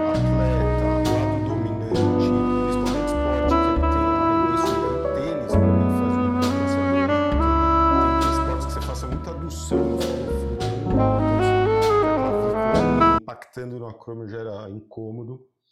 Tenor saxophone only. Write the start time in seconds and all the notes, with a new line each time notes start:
Already playing: D#4
0.23 D#4
2.03 B3
2.94 D4
3.51 E4
3.83 E4
5.61 B3
6.51 C#4
7.08 D4
7.40 E4
10.98 C4
11.20 D#4
11.40 F#4
11.66 A4
11.90 G#4
12.03 D#4
12.18 C4
12.31 G#3
12.54 A3
12.80 B3
13.00 E4